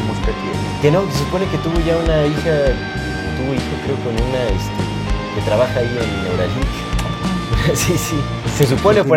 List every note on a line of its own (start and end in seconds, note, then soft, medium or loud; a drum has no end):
0.00 0.32 G1 medium
0.00 0.21 G2 medium
0.00 0.52 G2 medium
0.00 0.22 D3 medium
0.00 0.53 D3 medium
0.00 0.24 G3 medium
0.00 0.55 G3 medium
0.00 0.23 A#3 medium
0.00 0.22 D4 medium
0.00 0.22 G4 medium
0.00 4.13 G4 medium
0.00 0.22 A#4 medium
0.00 1.72 D5 medium
0.00 1.72 F5 medium
0.00 6.56 A#5 medium
0.22 1.13 G2 medium
0.22 1.13 D3 medium
0.22 1.13 G3 medium
0.22 1.15 A#3 medium
0.22 1.13 D4 medium
0.22 1.12 G4 medium
0.22 0.53 C5 medium
0.22 kick medium
0.53 0.74 G1 medium
0.53 1.14 G2 medium
0.53 1.14 D3 medium
0.53 1.16 G3 medium
0.53 0.83 A#4 medium
0.53 open hi-hat medium
0.82 1.03 G1 medium
0.82 1.46 C5 medium
1.14 1.34 D2 medium
1.14 1.73 G2 medium
1.14 1.74 G2 medium
1.14 1.72 D3 medium
1.14 1.74 D3 medium
1.14 1.72 G3 medium
1.14 1.75 G3 medium
1.14 1.74 A#3 medium
1.14 1.75 D4 medium
1.14 1.75 G4 medium
1.14 snare loud
1.14 open hi-hat medium
1.44 1.65 G1 medium
1.44 1.72 D5 medium
1.72 1.95 D#2 medium
1.72 2.63 D#3 medium
1.72 2.34 D#3 medium
1.72 2.63 G3 medium
1.72 2.67 A#3 medium
1.72 2.36 A#3 medium
1.72 2.66 D#4 loud
1.72 2.64 G4 loud
1.72 4.15 A#4 medium
1.72 2.36 D#5 medium
1.72 6.57 D#5 medium
1.72 kick loud
1.72 open hi-hat medium
1.78 2.37 D#4 medium
2.06 2.25 D#2 medium
2.06 kick medium
2.23 snare soft
2.35 2.56 D#2 medium
2.35 2.96 D#3 medium
2.35 2.98 A#3 medium
2.35 2.98 D#4 medium
2.35 3.83 G5 medium
2.35 snare medium
2.35 open hi-hat soft
2.65 2.86 G2 medium
2.65 3.56 D#3 medium
2.65 3.56 G3 medium
2.65 3.58 A#3 medium
2.65 3.56 D#4 medium
2.65 3.55 G4 medium
2.65 kick medium
2.95 3.15 C2 medium
2.95 3.56 D#3 medium
2.95 3.58 A#3 medium
2.95 3.58 D#4 loud
2.95 open hi-hat medium
3.26 3.46 D#2 medium
3.56 3.76 D#2 medium
3.56 4.16 D#3 medium
3.56 4.16 G3 medium
3.56 4.20 A#3 medium
3.56 4.18 A#3 medium
3.56 4.17 D#4 medium
3.56 snare loud
3.56 open hi-hat soft
3.60 4.18 G4 medium
3.87 4.07 G#2 medium
4.17 4.38 G#1 medium
4.17 5.07 G#2 medium
4.17 4.77 G#2 medium
4.17 5.07 D#3 medium
4.17 4.78 D#3 medium
4.17 5.07 G#3 medium
4.17 4.80 G#3 loud
4.17 5.08 C4 medium
4.17 5.07 D#4 medium
4.17 6.58 G#4 medium
4.17 5.06 G#4 loud
4.17 5.05 A#4 medium
4.17 6.58 C5 medium
4.17 kick loud
4.17 open hi-hat medium
4.49 4.68 G#1 medium
4.49 kick medium
4.78 5.18 G#1 medium
4.78 5.38 G#2 medium
4.78 5.39 D#3 medium
4.78 5.40 G#3 medium
4.78 snare loud
4.78 open hi-hat soft
5.07 5.99 G#2 medium
5.07 5.99 D#3 medium
5.07 5.99 G#3 medium
5.07 5.98 C4 medium
5.07 5.98 D#4 medium
5.07 5.97 G#4 medium
5.07 5.37 C5 medium
5.07 kick medium
5.37 5.58 G#1 medium
5.37 6.01 G#2 medium
5.37 6.02 D#3 loud
5.37 6.03 G#3 loud
5.37 5.70 A#4 medium
5.37 open hi-hat medium
5.67 5.89 G#1 medium
5.67 6.00 G5 loud
5.98 6.20 D#2 medium
5.98 6.59 G#2 medium
5.98 6.60 D#3 medium
5.98 6.27 F5 medium
5.98 snare loud
5.98 open hi-hat medium
6.02 6.60 G#2 medium
6.02 6.61 D#3 medium
6.02 6.60 G#3 medium
6.02 6.61 G#3 medium
6.02 6.61 C4 medium
6.02 6.60 D#4 medium
6.02 6.61 G#4 medium
6.28 6.50 G#1 medium
6.28 6.57 D#5 medium
6.58 7.50 A#2 medium
6.58 7.50 D3 medium
6.58 8.38 D5 medium
6.58 9.02 F5 medium
6.62 6.81 A#1 medium
6.62 7.21 A#2 medium
6.62 7.51 F3 medium
6.62 7.23 F3 medium
6.62 7.51 A#3 medium
6.62 7.24 A#3 medium
6.62 7.51 D4 loud
6.62 9.02 A#4 medium
6.62 7.51 A#4 loud
6.62 9.02 D5 medium
6.62 9.02 C6 medium
6.62 kick loud
6.62 open hi-hat medium
6.93 7.12 A#1 medium
6.93 kick medium
7.22 7.42 A#1 medium
7.22 7.83 A#2 medium
7.22 7.84 F3 medium
7.22 7.85 A#3 medium
7.22 snare loud
7.22 open hi-hat medium
7.40 snare soft
7.52 7.73 D2 medium
7.52 8.41 A#2 medium
7.52 8.42 D3 medium
7.52 8.42 F3 medium
7.52 8.42 A#3 medium
7.52 8.42 D4 medium
7.52 8.41 A#4 medium
7.52 kick medium
7.82 8.02 G#1 medium
7.82 8.44 A#2 medium
7.82 8.45 F3 medium
7.82 open hi-hat soft
7.86 8.46 A#3 loud
8.13 8.32 A#1 medium
8.42 8.63 A#1 medium
8.42 9.01 A#2 medium
8.42 9.03 A#2 medium
8.42 9.02 D3 medium
8.42 9.03 F3 medium
8.42 9.03 A#3 medium
8.42 9.03 D4 medium
8.42 9.03 A#4 medium
8.42 snare medium
8.46 9.03 F3 medium
8.46 9.03 A#3 medium
8.62 snare medium
8.74 8.94 D#2 medium
8.74 9.03 D5 medium
8.74 snare medium
8.91 snare medium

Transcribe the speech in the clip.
de música tiene. Que no, que se supone que tuvo ya una hija, o tuvo hijo, creo, con una, este, que trabaja ahí en Neuralink. Una- sí, sí. se supone por